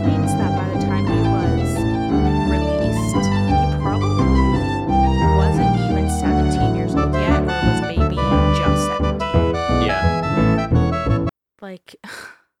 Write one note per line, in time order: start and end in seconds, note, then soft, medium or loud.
0.03 0.38 G1 medium
0.03 0.38 G2 medium
0.03 0.36 D#3 medium
0.03 0.37 G3 medium
0.03 0.38 C4 medium
0.03 0.23 D#5 medium
0.07 0.39 G4 medium
0.23 0.57 G5 medium
0.37 0.72 G1 soft
0.37 0.72 G2 soft
0.37 0.70 D#3 soft
0.37 0.72 G3 soft
0.37 0.72 C4 soft
0.42 0.73 G4 soft
0.57 0.74 C5 medium
0.72 1.06 G1 soft
0.72 1.07 G2 soft
0.72 1.05 D#3 soft
0.72 1.06 G3 soft
0.72 1.07 C4 soft
0.72 0.91 G5 medium
0.76 1.08 G4 soft
0.91 1.07 C6 medium
1.06 1.40 A1 medium
1.06 1.41 A1 medium
1.06 1.40 A2 medium
1.06 1.39 E3 medium
1.06 1.40 A3 medium
1.06 1.41 C#4 soft
1.06 1.41 G4 medium
1.06 1.25 A5 medium
1.25 1.43 G5 medium
1.41 1.75 E1 soft
1.41 1.75 E2 soft
1.41 1.73 E3 soft
1.41 1.75 A3 soft
1.41 1.75 C#4 soft
1.41 1.76 G4 soft
1.41 1.60 F#5 medium
1.60 1.77 E5 medium
1.75 2.09 A1 soft
1.75 2.10 A2 soft
1.75 2.08 E3 soft
1.75 2.09 A3 soft
1.75 2.10 C#4 soft
1.75 1.94 A5 medium
1.79 2.10 G4 soft
1.94 2.11 G5 medium
2.09 2.44 D2 medium
2.09 2.11 D3 medium
2.09 2.42 D3 medium
2.09 2.44 G3 medium
2.09 2.44 A3 medium
2.09 2.45 G4 medium
2.09 2.27 F#5 medium
2.28 2.63 A5 loud
2.44 2.78 D2 soft
2.44 2.79 D2 soft
2.44 2.45 D3 soft
2.44 2.77 D3 soft
2.44 2.78 F#3 soft
2.44 2.79 A3 soft
2.48 2.80 E4 soft
2.63 2.80 D5 medium
2.78 3.13 A1 soft
2.78 3.13 A2 soft
2.78 3.11 D3 soft
2.78 3.13 F#3 soft
2.78 3.14 A3 soft
2.78 2.98 A5 medium
2.82 3.14 E4 soft
2.98 3.15 C6 medium
3.12 3.48 G1 medium
3.12 3.48 G2 medium
3.12 3.46 D3 medium
3.12 3.47 G3 medium
3.12 3.48 B3 medium
3.12 3.33 B5 loud
3.16 3.49 G4 medium
3.33 3.50 A5 medium
3.47 3.82 D2 soft
3.47 3.82 D2 medium
3.47 3.49 D3 soft
3.47 3.81 D3 soft
3.47 3.82 G3 soft
3.47 3.83 B3 soft
3.47 3.83 G4 soft
3.47 3.67 G5 loud
3.80 4.17 G1 soft
3.80 4.17 G1 medium
3.80 4.16 D3 soft
3.80 4.16 G3 soft
3.80 3.84 C6 medium
3.84 4.17 G2 soft
3.84 4.17 B3 soft
3.84 4.18 G4 soft
3.84 4.02 B5 medium
4.02 4.19 D6 medium
4.17 4.51 C2 medium
4.17 4.52 C3 medium
4.17 4.49 E3 medium
4.17 4.51 G3 medium
4.17 4.52 C4 medium
4.17 4.36 C6 loud
4.21 4.52 G4 medium
4.37 4.54 B5 medium
4.51 4.86 G1 soft
4.51 4.86 G1 medium
4.51 4.86 G2 medium
4.51 4.84 E3 soft
4.51 4.85 G3 soft
4.51 4.86 C4 soft
4.51 4.87 G4 soft
4.51 4.71 A5 loud
4.85 5.20 C2 soft
4.85 5.20 C2 medium
4.85 5.20 C3 soft
4.85 5.19 E3 soft
4.85 5.19 G3 soft
4.85 5.20 C4 soft
4.85 5.21 G4 soft
4.85 5.04 G5 medium
5.05 5.39 A#5 loud
5.21 5.54 D#2 medium
5.21 5.52 D#3 medium
5.21 5.54 G3 medium
5.21 5.55 A#3 medium
5.21 5.55 G4 medium
5.40 5.57 A5 medium
5.54 5.89 A#1 medium
5.54 5.89 A#2 medium
5.54 5.86 D#3 soft
5.54 5.88 G3 soft
5.54 5.89 A#3 soft
5.54 5.72 G5 medium
5.58 5.90 G4 soft
5.74 5.91 F5 medium
5.88 6.23 D#2 soft
5.88 6.23 D#2 medium
5.88 6.23 D#3 soft
5.88 6.22 G3 soft
5.88 6.23 A#3 soft
5.88 6.24 G4 soft
5.88 6.08 G5 medium
6.08 7.11 F#5 medium
6.22 6.57 D2 medium
6.22 6.55 D3 medium
6.22 6.56 F#3 medium
6.22 6.57 A3 medium
6.26 6.58 F#4 medium
6.57 6.92 A1 medium
6.57 6.92 A1 soft
6.57 6.92 A2 medium
6.57 6.90 D3 soft
6.57 6.91 F#3 soft
6.57 6.92 A3 soft
6.57 6.93 F#4 soft
6.93 7.26 D2 medium
6.93 7.26 D3 soft
6.93 7.26 F#3 soft
6.93 7.26 A3 soft
6.93 7.26 F#4 soft
6.93 7.03 A4 medium
6.97 7.04 D5 medium
7.13 7.28 C5 medium
7.13 7.30 E5 medium
7.27 7.42 D2 medium
7.27 7.42 D3 medium
7.27 7.42 F#3 medium
7.27 7.42 A3 medium
7.27 7.42 F#4 medium
7.27 7.38 D5 medium
7.31 7.38 F#5 medium
7.48 7.79 F#5 medium
7.48 7.83 A5 loud
7.62 7.77 A1 medium
7.62 7.77 A2 medium
7.62 7.77 D3 medium
7.62 7.77 F#3 soft
7.62 7.77 A3 soft
7.62 7.77 F#4 medium
7.82 7.89 D5 medium
7.82 7.90 F#5 medium
7.96 8.11 D2 medium
7.96 8.11 D3 medium
7.96 8.11 F#3 soft
7.96 8.11 A3 soft
7.96 8.12 F#4 medium
7.96 8.07 A4 medium
7.96 8.07 E5 medium
8.14 8.23 B1 soft
8.14 8.31 C2 medium
8.14 8.97 B4 medium
8.14 8.98 D5 medium
8.22 8.27 C2 medium
8.27 8.31 C#2 medium
8.31 8.46 D2 medium
8.31 8.46 D3 medium
8.31 8.46 G3 medium
8.31 8.46 B3 medium
8.31 8.46 G4 medium
8.65 8.80 D2 medium
8.65 8.80 D3 medium
8.65 8.80 G3 soft
8.65 8.80 B3 soft
8.65 8.80 G4 medium
9.00 9.14 D2 medium
9.00 9.14 D3 medium
9.00 9.14 G3 soft
9.00 9.14 B3 soft
9.00 9.14 G4 soft
9.00 9.10 B4 medium
9.00 9.10 D5 medium
9.20 9.51 B4 medium
9.20 9.51 E5 medium
9.34 9.48 E2 medium
9.34 9.49 E2 medium
9.34 9.48 E3 medium
9.34 9.48 G#3 medium
9.34 9.49 B3 medium
9.34 9.49 G#4 medium
9.54 9.85 D5 medium
9.54 9.88 F#5 loud
9.68 9.83 B1 medium
9.68 9.83 B2 medium
9.68 9.83 E3 soft
9.68 9.83 G#3 soft
9.68 9.83 B3 soft
9.68 9.83 G#4 medium
9.89 10.20 E5 medium
9.89 10.20 G#5 loud
10.03 10.17 E2 medium
10.03 10.18 E2 medium
10.03 10.18 E3 medium
10.03 10.18 G#3 soft
10.03 10.18 B3 soft
10.03 10.18 G#4 medium
10.20 10.29 F#1 soft
10.20 10.37 G1 medium
10.20 10.54 E5 medium
10.20 10.57 A5 medium
10.29 10.33 G1 medium
10.29 10.37 G#1 medium
10.37 10.52 A1 medium
10.37 10.52 A2 loud
10.37 10.52 E3 medium
10.37 10.52 B3 medium
10.37 10.52 C#4 medium
10.37 10.52 A4 medium
10.57 10.65 E5 medium
10.57 10.65 G5 loud
10.71 10.86 E1 medium
10.71 10.86 E2 medium
10.71 10.86 E3 soft
10.71 10.86 B3 soft
10.71 10.86 C#4 soft
10.71 10.86 A4 medium
10.71 10.90 C#5 medium
10.71 10.90 F#5 medium
10.92 11.07 C#5 medium
10.92 11.07 E5 medium
11.06 11.21 A1 medium
11.06 11.21 A2 medium
11.06 11.21 E3 soft
11.06 11.21 B3 soft
11.06 11.21 C#4 soft
11.06 11.21 A4 soft
11.06 11.17 A4 medium
11.06 11.16 C#5 medium
11.24 11.29 F1 medium